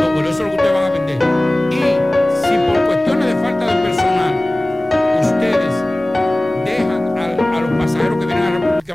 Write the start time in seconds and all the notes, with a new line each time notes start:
Already playing: D#3 F#3 F4 D#5 F5
0.00 D#4
0.58 C#4 C#5
1.21 D#3 F#3 B3 D#4 B4
1.82 C#4 C#5
2.13 C#4 C#5
2.44 F4 F5
2.75 D#4 D#5
3.06 F#3 A#3 C#4
3.68 F4 F5
3.98 F#4 F#5
4.91 D#4 D#5
5.23 F#3 A#3 C#4
5.53 C#4 C#5
6.15 F#4 F#5
6.78 F#3 A#3 C#4
7.38 A#3 A#4
7.71 D#3 F#3 A#3
8.00 A#3 A#4
8.31 F4 F5
8.62 D#4 D#5